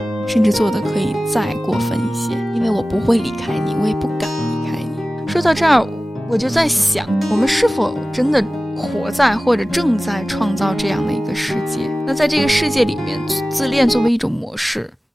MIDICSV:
0, 0, Header, 1, 2, 480
1, 0, Start_track
1, 0, Key_signature, -4, "major"
1, 0, Tempo, 592885
1, 1380, Time_signature, 6, 3, 24, 8
1, 11400, End_track
2, 0, Start_track
2, 0, Title_t, "Steel-string acoustic guitar"
2, 0, Program_c, 0, 25
2, 0, Note_on_c, 0, 44, 76
2, 0, Note_on_c, 0, 72, 99
2, 186, Note_on_c, 0, 60, 46
2, 430, Note_off_c, 0, 72, 0
2, 433, Note_on_c, 0, 70, 91
2, 665, Note_on_c, 0, 51, 66
2, 667, Note_off_c, 0, 70, 0
2, 688, Note_on_c, 0, 68, 94
2, 914, Note_off_c, 0, 68, 0
2, 923, Note_on_c, 0, 68, 80
2, 1152, Note_off_c, 0, 68, 0
2, 1157, Note_on_c, 0, 72, 94
2, 1350, Note_off_c, 0, 44, 0
2, 1353, Note_off_c, 0, 51, 0
2, 1353, Note_off_c, 0, 60, 0
2, 1389, Note_off_c, 0, 72, 0
2, 1392, Note_on_c, 0, 46, 80
2, 1396, Note_on_c, 0, 70, 101
2, 1634, Note_on_c, 0, 58, 49
2, 1861, Note_off_c, 0, 70, 0
2, 1865, Note_on_c, 0, 67, 92
2, 2105, Note_off_c, 0, 46, 0
2, 2106, Note_on_c, 0, 41, 67
2, 2346, Note_off_c, 0, 58, 0
2, 2357, Note_on_c, 0, 58, 51
2, 2580, Note_off_c, 0, 67, 0
2, 2583, Note_on_c, 0, 65, 84
2, 2798, Note_off_c, 0, 58, 0
2, 2811, Note_off_c, 0, 65, 0
2, 2814, Note_on_c, 0, 67, 79
2, 2821, Note_on_c, 0, 51, 72
2, 2822, Note_off_c, 0, 41, 0
2, 3313, Note_on_c, 0, 60, 51
2, 3420, Note_off_c, 0, 60, 0
2, 3420, Note_on_c, 0, 63, 41
2, 3546, Note_on_c, 0, 46, 63
2, 3772, Note_off_c, 0, 63, 0
2, 3782, Note_on_c, 0, 63, 50
2, 4017, Note_off_c, 0, 67, 0
2, 4027, Note_on_c, 0, 67, 50
2, 4231, Note_off_c, 0, 63, 0
2, 4233, Note_off_c, 0, 67, 0
2, 4261, Note_off_c, 0, 46, 0
2, 4265, Note_on_c, 0, 44, 66
2, 4273, Note_on_c, 0, 63, 51
2, 4505, Note_on_c, 0, 68, 50
2, 4981, Note_on_c, 0, 48, 55
2, 5219, Note_off_c, 0, 48, 0
2, 5226, Note_on_c, 0, 46, 61
2, 5461, Note_off_c, 0, 44, 0
2, 5462, Note_off_c, 0, 46, 0
2, 5472, Note_on_c, 0, 44, 58
2, 5672, Note_off_c, 0, 68, 0
2, 5676, Note_off_c, 0, 63, 0
2, 5699, Note_off_c, 0, 51, 0
2, 5705, Note_off_c, 0, 44, 0
2, 5722, Note_on_c, 0, 43, 68
2, 5726, Note_on_c, 0, 60, 53
2, 5839, Note_off_c, 0, 60, 0
2, 5839, Note_on_c, 0, 63, 47
2, 5961, Note_on_c, 0, 67, 53
2, 6429, Note_off_c, 0, 63, 0
2, 6437, Note_on_c, 0, 51, 57
2, 6441, Note_on_c, 0, 63, 53
2, 6670, Note_off_c, 0, 67, 0
2, 6678, Note_on_c, 0, 68, 58
2, 6899, Note_off_c, 0, 63, 0
2, 6909, Note_on_c, 0, 63, 54
2, 7115, Note_off_c, 0, 63, 0
2, 7120, Note_off_c, 0, 68, 0
2, 7122, Note_off_c, 0, 43, 0
2, 7141, Note_on_c, 0, 41, 66
2, 7148, Note_on_c, 0, 61, 54
2, 7149, Note_off_c, 0, 51, 0
2, 7384, Note_on_c, 0, 65, 54
2, 7847, Note_on_c, 0, 53, 60
2, 7848, Note_off_c, 0, 61, 0
2, 7857, Note_on_c, 0, 61, 53
2, 8089, Note_off_c, 0, 65, 0
2, 8099, Note_on_c, 0, 65, 55
2, 8334, Note_off_c, 0, 61, 0
2, 8344, Note_on_c, 0, 61, 51
2, 8545, Note_off_c, 0, 53, 0
2, 8553, Note_off_c, 0, 61, 0
2, 8574, Note_on_c, 0, 51, 63
2, 8578, Note_on_c, 0, 56, 51
2, 8580, Note_off_c, 0, 65, 0
2, 8581, Note_off_c, 0, 41, 0
2, 8584, Note_on_c, 0, 63, 51
2, 8588, Note_on_c, 0, 68, 59
2, 8816, Note_off_c, 0, 68, 0
2, 8826, Note_on_c, 0, 68, 53
2, 9273, Note_off_c, 0, 63, 0
2, 9275, Note_off_c, 0, 68, 0
2, 9284, Note_off_c, 0, 51, 0
2, 9293, Note_on_c, 0, 51, 66
2, 9297, Note_off_c, 0, 56, 0
2, 9300, Note_on_c, 0, 58, 52
2, 9309, Note_on_c, 0, 67, 61
2, 9310, Note_on_c, 0, 63, 55
2, 9531, Note_off_c, 0, 67, 0
2, 9540, Note_on_c, 0, 67, 54
2, 9992, Note_off_c, 0, 58, 0
2, 9992, Note_off_c, 0, 67, 0
2, 9997, Note_off_c, 0, 63, 0
2, 10014, Note_on_c, 0, 68, 98
2, 10018, Note_on_c, 0, 44, 68
2, 10498, Note_off_c, 0, 51, 0
2, 10498, Note_off_c, 0, 68, 0
2, 10507, Note_on_c, 0, 51, 61
2, 10508, Note_on_c, 0, 65, 84
2, 10743, Note_off_c, 0, 65, 0
2, 10762, Note_on_c, 0, 67, 86
2, 10998, Note_on_c, 0, 63, 47
2, 11232, Note_off_c, 0, 67, 0
2, 11236, Note_on_c, 0, 68, 94
2, 11400, Note_off_c, 0, 44, 0
2, 11400, Note_off_c, 0, 51, 0
2, 11400, Note_off_c, 0, 63, 0
2, 11400, Note_off_c, 0, 68, 0
2, 11400, End_track
0, 0, End_of_file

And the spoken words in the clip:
甚至做的可以再过分一些，因为我不会离开你，我也不敢离开你。说到这儿，我就在想，我们是否真的活在或者正在创造这样的一个世界？那在这个世界里面，自恋作为一种模式，